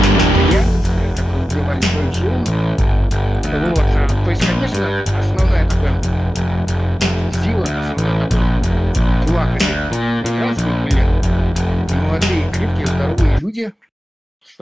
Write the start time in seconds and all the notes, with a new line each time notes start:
Already playing: G1 G3
0.01 A#3 D4 G4, snare
0.17 E1 G3 A#3 D4 G4, snare
0.34 A#3 D4 G4, floor tom
0.51 F1, kick, closed hi-hat, crash
0.83 F1, closed hi-hat
1.16 F1, closed hi-hat
1.49 F1, closed hi-hat
1.80 F1, snare, closed hi-hat
2.14 F1, closed hi-hat
2.46 A1, closed hi-hat
2.78 G1, kick, closed hi-hat
3.11 G1, closed hi-hat
3.43 D2, closed hi-hat
3.76 G1, kick, closed hi-hat
4.08 G1, closed hi-hat
4.40 A#1, snare, closed hi-hat
4.73 G2, closed hi-hat
5.06 G1, closed hi-hat
5.38 F1, kick, closed hi-hat
5.70 F1, closed hi-hat
6.03 F1, closed hi-hat
6.35 F1, closed hi-hat
6.67 F1, closed hi-hat
7.00 F1, snare, closed hi-hat
7.32 F1, closed hi-hat
7.64 D2, closed hi-hat
7.97 A1, closed hi-hat
8.31 A#1, kick, closed hi-hat
8.62 F1, closed hi-hat
8.95 A#1, kick, closed hi-hat
9.27 A#1, closed hi-hat
9.60 D2, snare, closed hi-hat
9.91 A#2, closed hi-hat
10.24 A#2, closed hi-hat
10.57 A#1, closed hi-hat
10.91 F1, kick, closed hi-hat
11.22 F1, closed hi-hat
11.54 F1, closed hi-hat
11.88 F1, closed hi-hat
12.19 F1, snare, closed hi-hat
12.52 F1, closed hi-hat
12.83 F1, closed hi-hat
13.18 G1, kick, closed hi-hat